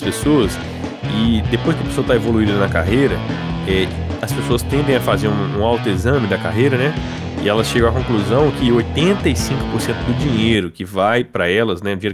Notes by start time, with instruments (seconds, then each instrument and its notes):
0.02 picked electric bass A2, distorted electric guitar A3, snare, crash
0.22 picked electric bass A1, distorted electric guitar A2, kick
0.42 picked electric bass E1, distorted electric guitar E2, kick, crash
0.63 picked electric bass E1, distorted electric guitar E2, ride
0.84 snare, ride
1.03 picked electric bass C#2, distorted electric guitar C#3, ride
1.24 picked electric bass E1, distorted electric guitar E2, kick, ride
1.44 picked electric bass B1, distorted electric guitar B2, kick, ride
1.65 snare, ride
1.83 picked electric bass C#2, distorted electric guitar C#3, kick, ride
2.07 kick, ride
2.26 picked electric bass E1, distorted electric guitar E2, ride
2.46 picked electric bass B1, distorted electric guitar B2, snare, ride
2.66 picked electric bass E1, distorted electric guitar E2, ride
2.86 picked electric bass A1, distorted electric guitar A2, kick, ride
3.09 kick, ride
3.27 picked electric bass E1, distorted electric guitar E2, snare, ride
3.50 kick, ride
3.68 picked electric bass E1, distorted electric guitar E2, kick, crash
3.89 picked electric bass E1, distorted electric guitar E2, ride
4.10 snare, ride
4.30 picked electric bass C#2, distorted electric guitar C#3, ride
4.50 picked electric bass E1, distorted electric guitar E2, kick, ride
4.70 picked electric bass B1, distorted electric guitar B2, kick, ride
4.91 snare, ride
5.11 picked electric bass C#2, distorted electric guitar C#3, kick, ride
5.52 distorted electric guitar E2
5.72 distorted electric guitar B2
5.94 distorted electric guitar E2
6.13 distorted electric guitar A2
6.75 distorted electric guitar E2
6.96 picked electric bass E1, distorted electric guitar E2, kick, crash
7.15 picked electric bass E1, distorted electric guitar E2, ride
7.38 snare, ride
7.57 picked electric bass C#2, distorted electric guitar C#3, ride
7.78 picked electric bass E1, distorted electric guitar E2, kick, ride
7.98 picked electric bass B1, distorted electric guitar B2, kick, ride
8.18 snare, ride
8.38 picked electric bass C#2, distorted electric guitar C#3, kick, ride
8.59 kick, ride
8.79 picked electric bass E1, distorted electric guitar E2, ride
8.99 picked electric bass B1, distorted electric guitar B2, snare, ride
9.19 picked electric bass E1, distorted electric guitar E2, ride
9.39 picked electric bass A1, distorted electric guitar A2, kick, ride
9.60 kick, ride
9.78 picked electric bass E1, distorted electric guitar E2, snare, ride
10.01 kick, ride
10.19 picked electric bass E1, distorted electric guitar E2, kick, crash
10.40 picked electric bass E1, distorted electric guitar E2, ride